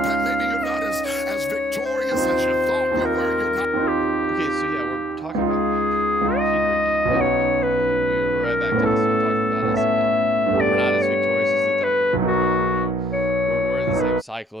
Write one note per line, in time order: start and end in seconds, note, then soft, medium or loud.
0.00 2.27 C#2 soft
0.00 2.27 C#4 soft
0.00 2.17 D#4 soft
0.00 2.20 F4 soft
0.00 2.28 G#4 soft
0.00 0.65 F5 medium
0.63 1.07 D#5 medium
1.05 1.85 C#5 medium
1.85 3.07 C5 medium
2.11 2.90 D#2 medium
2.11 2.93 C4 soft
2.17 2.96 D#4 soft
2.17 2.99 F4 soft
2.91 3.72 D#2 medium
2.91 3.74 C4 soft
2.97 3.77 D#4 soft
2.97 3.80 F4 soft
3.05 3.89 A#4 medium
3.73 5.38 D#2 soft
3.73 5.39 C4 soft
3.79 5.37 D#4 soft
3.79 5.40 F4 soft
3.88 5.23 G4 medium
5.35 6.20 C#2 medium
5.35 6.23 D#4 soft
5.41 6.26 F4 soft
5.49 6.39 G#4 medium
6.21 7.10 C#2 medium
6.21 7.11 D#4 soft
6.28 7.13 F4 soft
6.37 7.22 D#5 medium
7.05 8.75 B1 medium
7.05 8.73 B3 soft
7.11 8.76 C#4 soft
7.11 8.80 D#4 soft
7.16 8.81 F#4 soft
7.21 7.64 C#5 medium
7.63 8.45 B4 medium
8.44 8.85 A#4 medium
8.72 9.61 A2 medium
8.72 9.63 B3 medium
8.78 9.67 C#4 soft
8.78 9.70 E4 soft
8.83 9.73 A4 soft
8.83 9.75 A4 medium
9.62 10.51 A2 medium
9.62 10.51 B3 soft
9.68 10.54 C#4 soft
9.68 10.55 E4 soft
9.74 10.56 A4 soft
9.74 10.62 E5 medium
10.46 12.17 G2 medium
10.46 12.18 A3 soft
10.52 12.18 B3 soft
10.52 12.21 G4 soft
10.57 12.22 A4 soft
10.57 11.03 D5 medium
11.02 11.85 C#5 medium
11.84 12.14 B4 medium
12.13 13.86 B1 medium
12.13 13.89 F#3 soft
12.19 13.91 B3 soft
12.19 13.93 D#4 soft
12.25 12.84 F#4 medium
12.25 13.95 A#4 soft
13.13 14.02 C#5 medium
13.87 14.22 B1 soft
13.87 14.22 F#3 soft
13.93 14.22 B3 soft
13.93 14.22 D#4 soft
13.99 14.22 A#4 soft
13.99 14.22 B4 medium